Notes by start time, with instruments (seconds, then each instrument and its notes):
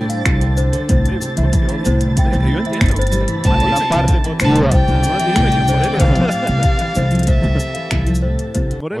Already playing: steel-string acoustic guitar A2, string quartet G3 D4 A4 C5, celesta C5 F5 G5, synth texture A6
0.09 celesta F5, closed hi-hat, shaker
0.25 upright bass C2, steel-string acoustic guitar C3, finger snap, kick, closed hi-hat, shaker
0.41 steel-string acoustic guitar D3, closed hi-hat, shaker
0.57 steel-string acoustic guitar D3, celesta C5, shaker
0.73 steel-string acoustic guitar D3, closed hi-hat, shaker
0.89 upright bass C2, steel-string acoustic guitar A2, string quartet A3, celesta C5, kick, closed hi-hat, shaker
1.06 closed hi-hat, shaker
1.20 steel-string acoustic guitar C3, shaker
1.36 upright bass C2, steel-string acoustic guitar E3, celesta E5, closed hi-hat, shaker
1.52 steel-string acoustic guitar E3, kick, closed hi-hat, shaker
1.57 string quartet E4
1.69 steel-string acoustic guitar E3, closed hi-hat, shaker
1.85 upright bass C2, steel-string acoustic guitar A2, celesta C5, shaker
2.01 closed hi-hat, shaker
2.05 string quartet B5
2.16 steel-string acoustic guitar C3, celesta G5, kick, closed hi-hat, shaker
2.32 upright bass C2, steel-string acoustic guitar E3, shaker
2.49 steel-string acoustic guitar C4
2.65 steel-string acoustic guitar E3, celesta E5, closed hi-hat
2.73 closed hi-hat
2.81 upright bass G1, steel-string acoustic guitar C3, finger snap, kick, closed hi-hat, shaker
2.86 closed hi-hat
2.88 closed hi-hat
2.91 closed hi-hat
2.96 celesta C5, closed hi-hat, shaker
3.02 closed hi-hat
3.07 closed hi-hat
3.12 steel-string acoustic guitar G3, shaker
3.16 celesta C5
3.28 steel-string acoustic guitar E3, closed hi-hat, shaker
3.44 upright bass C2, steel-string acoustic guitar A2, string quartet C4, celesta C5, violin A5, kick, closed hi-hat, shaker
3.60 closed hi-hat, shaker
3.76 steel-string acoustic guitar C3, shaker
3.92 upright bass C2, steel-string acoustic guitar D3, string quartet D5, celesta E5, closed hi-hat, shaker
4.08 steel-string acoustic guitar D3, string quartet G4, kick, closed hi-hat, shaker
4.24 steel-string acoustic guitar E3, closed hi-hat, shaker
4.40 upright bass C2, steel-string acoustic guitar A2, celesta C5, finger snap, shaker
4.44 violin A5
4.56 closed hi-hat, shaker
4.60 string quartet G5
4.72 steel-string acoustic guitar C3, celesta C5, violin G5, kick, closed hi-hat, shaker
4.88 upright bass C2, steel-string acoustic guitar D3, shaker
5.03 steel-string acoustic guitar D3, shaker
5.20 steel-string acoustic guitar E3, celesta E5, closed hi-hat, shaker
5.36 upright bass C2, steel-string acoustic guitar A2, finger snap, kick, closed hi-hat, shaker
5.52 closed hi-hat, shaker
5.68 steel-string acoustic guitar C3, celesta C5, shaker
5.84 steel-string acoustic guitar D3, closed hi-hat, shaker
6.00 upright bass C2, steel-string acoustic guitar E3, celesta C5, violin F5, kick, closed hi-hat, shaker
6.15 steel-string acoustic guitar F3, closed hi-hat, shaker
6.31 steel-string acoustic guitar A2, shaker
6.47 upright bass C2, celesta F5, closed hi-hat, shaker
6.63 steel-string acoustic guitar C3, kick, closed hi-hat, shaker
6.79 steel-string acoustic guitar E3, closed hi-hat, shaker
6.95 upright bass C2, steel-string acoustic guitar E3, celesta C5, shaker
7.08 steel-string acoustic guitar F3, string quartet A4, closed hi-hat, shaker
7.15 closed hi-hat
7.19 closed hi-hat
7.23 closed hi-hat
7.27 steel-string acoustic guitar A2, celesta C5, violin E5, kick, closed hi-hat, shaker
7.43 upright bass C2, shaker
7.59 steel-string acoustic guitar C3, shaker
7.74 steel-string acoustic guitar E3, celesta F5, closed hi-hat
7.91 upright bass C2, steel-string acoustic guitar E3, finger snap, kick, closed hi-hat, shaker
8.07 steel-string acoustic guitar F3, closed hi-hat, shaker
8.15 shaker
8.22 steel-string acoustic guitar A2, celesta C5
8.39 closed hi-hat, shaker
8.54 upright bass C2, steel-string acoustic guitar C3, string quartet G3, celesta C5, kick, closed hi-hat, shaker
8.71 steel-string acoustic guitar D3, closed hi-hat, shaker